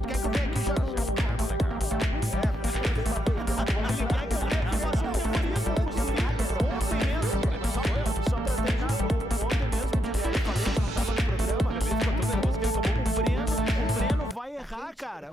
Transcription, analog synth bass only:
0.04 0.11 A1 medium
0.14 0.21 A1 loud
0.24 0.32 A1 medium
0.45 0.53 A1 medium
0.56 0.63 A2 loud
0.66 0.73 A1 loud
0.87 0.94 A1 medium
0.97 1.05 A1 loud
1.08 1.15 A1 medium
1.29 1.36 A2 medium
1.39 1.46 A1 loud
1.49 1.57 A1 medium
1.70 1.78 A1 medium
1.81 1.88 A1 loud
1.91 1.98 A1 medium
2.12 2.19 A1 medium
2.22 2.30 A2 loud
2.33 2.40 A1 medium
2.54 2.61 A1 medium
2.64 2.71 A1 loud
2.74 2.82 A1 medium
2.95 3.03 A2 medium
3.06 3.13 A1 loud
3.16 3.23 A1 medium
3.37 3.44 A1 medium
3.47 3.55 A1 loud
3.58 3.65 A1 medium
3.79 3.86 A1 medium
3.89 3.96 A2 loud
3.99 4.07 A1 medium
4.20 4.28 A1 medium
4.31 4.38 A1 loud
4.41 4.48 A1 medium
4.62 4.69 A2 medium
4.72 4.80 A1 loud
4.83 4.90 A1 medium
5.04 5.11 A1 medium
5.14 5.21 A1 loud
5.24 5.32 A1 medium
5.45 5.53 A1 medium
5.56 5.63 A2 loud
5.66 5.73 A1 medium
5.87 5.94 A1 medium
5.97 6.05 A1 loud
6.08 6.15 A1 medium
6.29 6.36 A2 medium
6.39 6.46 A1 loud
6.49 6.57 A1 medium
6.70 6.78 A1 medium
6.81 6.88 A1 loud
6.91 6.98 A1 medium
7.12 7.19 A1 medium
7.22 7.30 A2 loud
7.33 7.40 A1 medium
7.54 7.61 A1 medium
7.64 7.71 A1 loud
7.74 7.82 A1 medium
7.95 8.03 A2 medium
8.06 8.13 A1 loud
8.16 8.23 A1 medium
8.37 8.44 A1 medium
8.47 8.55 A1 loud
8.58 8.65 A1 medium
8.79 8.86 A1 medium
8.89 8.96 A2 loud
8.99 9.07 A1 loud
9.20 9.28 A1 medium
9.31 9.38 A1 loud
9.41 9.48 A1 loud
9.62 9.69 A2 medium
9.72 9.80 A1 loud
9.83 9.90 A1 medium
10.04 10.11 A1 medium
10.14 10.21 A1 loud
10.24 10.32 A1 loud
10.45 10.53 A1 medium
10.56 10.63 A2 loud
10.66 10.73 A1 medium
10.87 10.94 A1 medium
10.97 11.05 A1 loud
11.08 11.15 A1 medium
11.29 11.36 A2 medium
11.39 11.46 A1 loud
11.49 11.57 A1 medium
11.70 11.78 A1 medium
11.81 11.88 A1 loud
11.91 11.98 A1 medium
12.12 12.19 A1 medium
12.22 12.30 A2 loud
12.33 12.40 A1 loud
12.54 12.61 A1 medium
12.64 12.71 A1 loud
12.74 12.82 A1 medium
12.95 13.03 A2 medium
13.06 13.13 A1 loud
13.16 13.23 A1 medium
13.37 13.44 A1 medium
13.47 13.55 A1 loud
13.58 13.65 A1 medium
13.79 13.86 A1 medium
13.89 13.96 A2 loud
13.99 14.07 A1 loud
14.20 14.28 A1 medium

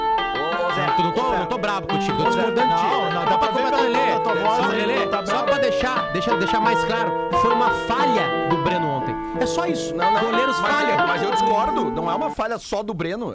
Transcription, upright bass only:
4.60 5.08 G1 medium
5.28 5.76 D2 medium
5.96 6.44 A1 medium
6.63 7.11 E2 medium
7.31 7.79 E1 medium
7.99 8.46 A#1 medium
8.66 9.14 A1 medium
9.34 9.65 A1 medium
9.68 9.99 C#2 medium

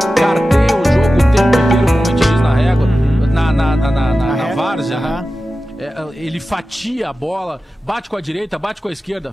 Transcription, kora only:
0.00 1.36 G3 loud
0.00 1.52 A3 loud
0.00 0.50 C#4 medium
0.17 1.86 E3 loud
0.51 0.91 C#4 loud
0.85 1.25 D4 medium
1.19 2.93 C#4 medium
1.37 2.26 G3 loud
1.53 2.20 A3 loud
1.87 2.26 E3 loud
2.21 4.21 A3 medium

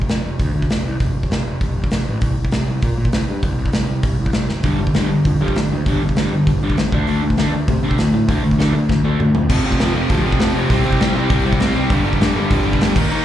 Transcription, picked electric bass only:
0.08 0.19 F1 medium
0.24 0.35 F1 medium
0.40 0.50 D2 medium
0.54 0.65 D2 medium
0.70 0.80 F1 medium
0.85 0.96 C2 medium
1.00 1.11 F1 medium
1.15 1.25 F1 medium
1.30 1.40 F1 medium
1.46 1.56 F1 medium
1.61 1.71 F1 medium
1.76 1.86 F1 medium
1.91 2.02 F1 medium
2.07 2.17 A1 medium
2.22 2.32 C2 medium
2.37 2.47 C2 medium
2.52 2.62 C2 medium
2.67 2.77 C2 medium
2.83 2.93 A#2 medium
2.98 3.08 A#2 medium
3.13 3.23 C2 medium
3.28 3.38 G2 medium
3.43 3.53 C2 medium
3.58 3.68 C2 medium
3.74 3.84 C2 medium
3.88 3.99 C2 medium
4.04 4.14 C2 medium
4.19 4.29 C2 medium
4.35 4.45 C2 medium
4.50 4.60 F#1 medium
4.64 4.74 G1 medium
4.80 4.90 G1 medium
4.96 5.06 G1 medium
5.10 5.21 G1 medium
5.25 5.36 F2 medium
5.40 5.51 F2 medium
5.55 5.65 G1 medium
5.70 5.81 D2 medium
5.86 5.96 G1 medium
6.01 6.11 G1 medium
6.16 6.26 G1 medium
6.31 6.42 G1 medium
6.47 6.57 G1 medium
6.61 6.71 G1 medium
6.77 6.87 G1 medium
6.92 7.02 D2 medium
7.07 7.18 D2 medium
7.23 7.33 D2 medium
7.37 7.47 D2 medium
7.51 7.62 D2 medium
7.68 7.78 C3 medium
7.83 7.93 C3 medium
7.98 8.08 D2 medium
8.13 8.23 A2 medium
8.28 8.39 D2 medium
8.43 8.53 D2 medium
8.59 8.69 D2 medium
8.74 8.84 D2 medium
8.90 9.00 D2 medium
9.04 9.14 D2 medium
9.19 9.30 D2 medium
9.35 9.45 F2 medium
9.50 9.59 F1 medium
9.65 9.75 F1 medium
9.80 9.89 F1 loud
9.95 10.04 F1 medium
10.10 10.19 D2 loud
10.25 10.34 F1 medium
10.40 10.49 F1 loud
10.55 10.65 F1 loud
10.70 10.79 C2 loud
10.86 10.95 C2 medium
11.00 11.09 C2 loud
11.15 11.25 C2 medium
11.30 11.49 C2 loud
11.59 11.69 C2 loud
11.74 11.84 C2 medium
11.90 12.00 G1 loud
12.05 12.14 G1 medium
12.21 12.30 G1 loud
12.35 12.44 G1 loud
12.51 12.60 F2 loud
12.66 12.75 G1 loud
12.82 12.91 E2 loud
12.96 13.05 D#2 loud
13.11 13.20 D#2 loud

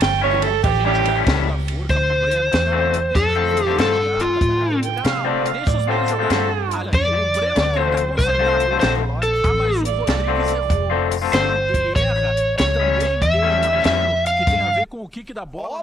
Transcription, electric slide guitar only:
1.90 3.19 C5 loud
3.16 3.65 A4 medium
3.65 3.79 G4 medium
3.81 4.22 A4 medium
4.21 4.79 F4 medium
6.94 7.82 D5 loud
7.82 8.17 C5 loud
8.18 8.77 C5 medium
8.80 8.91 C5 medium
9.23 9.82 A4 medium
11.34 11.92 C5 medium
11.96 12.54 C#5 medium
12.58 13.23 C#5 medium
13.22 13.85 E5 loud
13.86 14.27 E5 loud
14.27 14.85 F5 loud

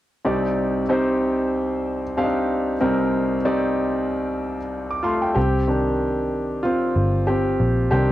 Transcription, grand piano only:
0.25 2.77 C2 medium
0.25 2.77 C3 medium
0.25 0.81 C4 medium
0.25 0.81 D#4 medium
0.25 0.81 G4 medium
0.25 0.81 D5 medium
0.89 2.01 C4 medium
0.89 2.01 D#4 medium
0.89 2.01 G4 medium
0.89 2.01 C5 medium
2.17 2.73 C4 medium
2.17 2.24 D4 soft
2.17 2.73 G4 medium
2.17 2.73 F5 medium
2.24 2.76 D#4 medium
2.81 5.32 C2 medium
2.81 5.32 C3 medium
2.81 3.37 C4 medium
2.81 3.37 D#4 medium
2.81 3.37 G4 medium
2.81 3.37 A#4 medium
3.45 4.57 C4 medium
3.45 4.57 D#4 medium
3.45 4.57 G4 medium
3.45 4.57 D5 medium
4.91 5.04 D6 medium
5.03 5.34 A3 medium
5.03 5.36 F4 medium
5.03 5.21 C6 medium
5.22 5.52 G5 medium
5.35 5.67 C4 medium
5.35 6.59 G4 medium
5.68 7.90 D#3 soft
5.68 6.64 C4 soft
5.68 7.91 D4 soft
6.63 7.25 C4 medium
6.63 7.23 F4 medium
7.27 7.89 C4 medium
7.27 7.89 G4 medium
7.91 8.12 D#3 soft
7.91 8.12 C4 medium
7.91 8.12 D4 soft
7.91 8.12 G4 medium

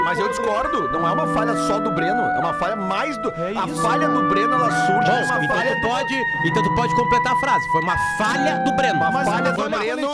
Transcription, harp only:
0.00 1.05 G2 soft
0.00 0.95 G3 soft
0.00 1.08 A3 soft
0.00 1.10 C4 soft
0.00 1.11 F4 soft
0.92 3.59 E2 medium
0.92 3.62 G3 soft
0.99 3.66 B3 soft
0.99 3.69 D4 soft
1.06 3.72 E4 soft
3.60 4.64 E2 soft
3.60 4.65 G3 soft
3.67 7.57 B3 soft
3.67 4.69 D4 soft
3.74 7.64 E4 soft
4.51 6.32 C#2 medium
4.51 6.35 E3 soft
4.57 6.39 C#4 soft
4.57 6.43 D#4 soft
4.65 6.46 F#4 soft
6.33 8.31 C#2 medium
6.33 8.33 E3 soft
6.40 8.28 C#4 soft
6.40 8.36 D#4 soft
6.47 8.38 F#4 soft
8.19 9.11 A#1 medium
8.19 9.15 G#3 soft
8.25 9.18 C4 soft
8.25 9.22 C#4 soft
8.32 9.25 F4 soft
9.13 9.56 A#1 medium
9.13 9.56 G#3 soft
9.20 9.56 C4 soft
9.20 9.56 C#4 soft
9.26 9.56 F4 soft

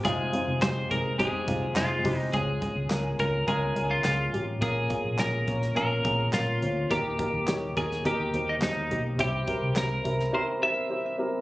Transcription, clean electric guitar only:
0.05 0.62 G#4 medium
0.62 0.91 C5 medium
0.91 1.19 A#4 medium
1.19 2.01 G#4 medium
1.77 2.18 F4 medium
2.18 2.30 D#4 medium
2.34 3.19 G#4 medium
3.20 3.47 A#4 medium
3.48 3.92 G#4 medium
3.91 4.04 F4 medium
4.05 4.45 F4 medium
4.63 5.19 G#4 medium
5.20 5.76 A#4 medium
5.77 6.35 A#4 medium
6.34 6.92 F4 medium
6.91 7.77 G4 medium
7.77 8.03 G#4 medium
8.07 8.50 G4 medium
8.49 8.54 D#4 medium
8.63 9.02 D#4 medium
9.21 9.77 G4 medium
9.78 10.30 A#4 medium
10.35 10.42 C5 medium
10.63 11.16 E5 loud

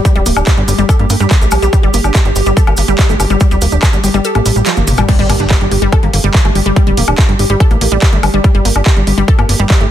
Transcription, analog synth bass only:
0.16 0.21 D1 medium
0.26 0.32 D1 loud
0.37 0.42 D1 medium
0.58 0.63 G1 medium
0.68 0.74 G1 loud
0.79 0.84 G1 medium
0.99 1.05 G2 medium
1.10 1.16 G2 loud
1.20 1.26 G2 medium
1.41 1.47 A#1 medium
1.52 1.58 A#1 loud
1.62 1.68 A#1 medium
1.83 1.89 G1 medium
1.94 2.00 G1 loud
2.04 2.10 G1 medium
2.25 2.31 G1 medium
2.36 2.42 G1 loud
2.46 2.52 G1 medium
2.67 2.73 G1 medium
2.78 2.84 G1 loud
2.88 2.94 G1 medium
3.09 3.15 G1 medium
3.20 3.26 G1 loud
3.30 3.36 G1 medium
3.51 3.57 D1 medium
3.62 3.68 D1 loud
3.72 3.78 D1 medium
3.93 3.99 G1 medium
4.04 4.10 G1 loud
4.14 4.20 G1 medium
4.35 4.41 A1 medium
4.46 4.52 A1 loud
4.56 4.62 A1 medium
4.77 4.83 G1 medium
4.88 4.93 G1 loud
4.98 5.04 G1 medium
5.19 5.25 G1 medium
5.30 5.35 G1 loud
5.40 5.46 G1 medium
5.61 5.67 G1 medium
5.72 5.77 G1 loud
5.82 5.88 G1 loud
6.03 6.09 G1 medium
6.13 6.19 G1 loud
6.24 6.30 G1 medium
6.45 6.51 G1 medium
6.55 6.61 G1 loud
6.66 6.72 G1 loud
6.87 6.93 D1 medium
6.97 7.03 D1 loud
7.08 7.14 D1 medium
7.29 7.35 G1 medium
7.39 7.45 G1 loud
7.50 7.56 G1 medium
7.71 7.77 A1 medium
7.81 7.87 A1 loud
7.92 7.98 A1 medium
8.13 8.19 G1 medium
8.23 8.29 G1 loud
8.34 8.40 G1 medium
8.55 8.61 G1 medium
8.65 8.71 G1 loud
8.76 8.82 G1 medium
8.97 9.03 G1 medium
9.07 9.13 G1 loud
9.18 9.24 G1 medium
9.39 9.45 G1 medium
9.49 9.55 G1 loud
9.60 9.65 G1 medium
9.81 9.86 G1 medium

